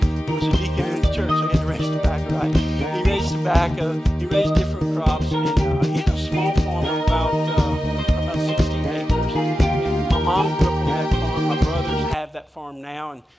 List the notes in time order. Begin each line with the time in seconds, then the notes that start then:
Already playing: D#3 A#3 D#4 G4
0.01 D#2, kick, closed hi-hat, muted conga
0.16 closed hi-hat
0.28 D#3 A#4, open hi-hat, muted conga
0.42 D#3, closed hi-hat
0.51 D#2 C5, kick, snare, tambourine, high conga
0.67 closed hi-hat
0.78 D#3, open hi-hat, muted conga
0.92 closed hi-hat
1.03 D#2 D5, kick, closed hi-hat
1.17 D#2, closed hi-hat
1.29 D#3 D#5, open hi-hat
1.42 closed hi-hat
1.52 D#2, kick, snare, tambourine, high conga
1.67 closed hi-hat, high conga
1.79 D#3 D5, open hi-hat
1.93 closed hi-hat
2.03 D#2, kick, closed hi-hat, muted conga
2.18 closed hi-hat
2.29 D#3, open hi-hat, muted conga
2.42 D#3, closed hi-hat
2.53 D#2 C5, kick, snare, tambourine, high conga
2.68 closed hi-hat
2.79 D#3 A#4, open hi-hat, muted conga
2.94 snare, closed hi-hat
3.05 D#2 A#4, kick, closed hi-hat, muted conga
3.19 D#2, closed hi-hat
3.30 D#3, open hi-hat
3.43 closed hi-hat
3.54 D#2, kick, snare, tambourine, high conga
3.68 closed hi-hat, high conga
3.80 D#3, open hi-hat
3.94 closed hi-hat
4.05 D#2, kick, closed hi-hat, muted conga
4.20 closed hi-hat
4.31 D#3 D#5, open hi-hat, muted conga
4.45 D#3, closed hi-hat
4.55 D#2, kick, snare, tambourine, high conga
4.70 closed hi-hat
4.81 D#3, open hi-hat, muted conga
4.86 D5
4.95 closed hi-hat
5.06 D#2 C5, kick, snare, muted conga
5.19 D#2, snare
5.31 D#3 A#4
5.45 snare
5.56 D#2 G4, kick, snare, tambourine, high conga
5.71 high conga
5.81 D#3, snare
5.96 snare
6.06 D#2 D#3 A#3 D#4 G4 D#5, kick, crash, muted conga
6.20 closed hi-hat
6.32 D#3 G4, open hi-hat, muted conga
6.46 closed hi-hat
6.56 D#2, kick, snare, tambourine, high conga
6.71 closed hi-hat
6.82 D#3 A#4, open hi-hat, muted conga
6.96 closed hi-hat
7.07 A#1 A#4, kick, closed hi-hat, muted conga
7.21 closed hi-hat
7.32 D#3, open hi-hat
7.46 A#4, closed hi-hat
7.57 D#2, kick, snare, tambourine, high conga
7.71 closed hi-hat, high conga
7.83 D2, open hi-hat
7.97 C5, closed hi-hat
8.08 D#2, kick, closed hi-hat, muted conga
8.22 closed hi-hat
8.34 D#3, open hi-hat, muted conga
8.48 C5, closed hi-hat
8.58 D#2, kick, snare, tambourine, high conga
8.73 closed hi-hat
8.84 D#3, open hi-hat, muted conga
8.98 snare, closed hi-hat
9.10 A#1 A#4, kick, closed hi-hat, muted conga
9.23 closed hi-hat
9.35 D#3 F4 G#4 F5, open hi-hat
9.48 closed hi-hat
9.59 D#2 G4, kick, snare, tambourine, high conga
9.73 closed hi-hat, high conga
9.85 D2, open hi-hat
9.99 closed hi-hat
10.10 D#2 G4 A#4 G5, kick, closed hi-hat, muted conga
10.24 closed hi-hat
10.36 D#3 A#4, open hi-hat, muted conga
10.50 closed hi-hat
10.59 D#2, kick, snare, tambourine, high conga
10.75 closed hi-hat
10.85 D#3 A#4, open hi-hat, muted conga
11.00 snare, closed hi-hat
11.11 A#1 C5, kick, closed hi-hat, muted conga
11.25 closed hi-hat
11.37 D#3, open hi-hat
11.50 C5, closed hi-hat
11.61 D#2, kick, snare, tambourine, high conga
11.75 closed hi-hat, high conga
11.87 D2 A#4, open hi-hat
12.01 closed hi-hat
12.11 muted conga